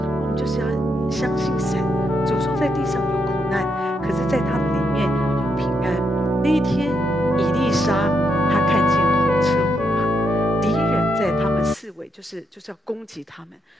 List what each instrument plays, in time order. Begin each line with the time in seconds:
Already playing: tuba D2, euphonium F#3, trombone A3, flugelhorn D4, cornet E4
0.20 flugelhorn B3
0.68 flugelhorn C#4
1.16 tuba B1, trombone D3, euphonium F#3, flugelhorn D4, cornet F#4
1.63 cornet G4
2.09 cornet A4
2.55 flugelhorn D4, cornet G4
3.52 cornet F#4
3.99 tuba C#2, trombone E3, flugelhorn C#4, cornet E4
4.47 trombone D#3
4.94 trombone C#3
5.41 tuba B1, trombone F#3, euphonium B3, flugelhorn D4
6.84 tuba G1, trombone E3, euphonium B3, flugelhorn D4, cornet B4
7.32 cornet C#5
7.81 cornet D5
8.29 cornet C#5
9.29 cornet B4
9.77 tuba A1, trombone E3, euphonium A3, flugelhorn G4, cornet C#5
10.27 cornet D5
10.75 cornet E5
11.24 tuba D2, trombone D3, euphonium A3, flugelhorn F#4, cornet D5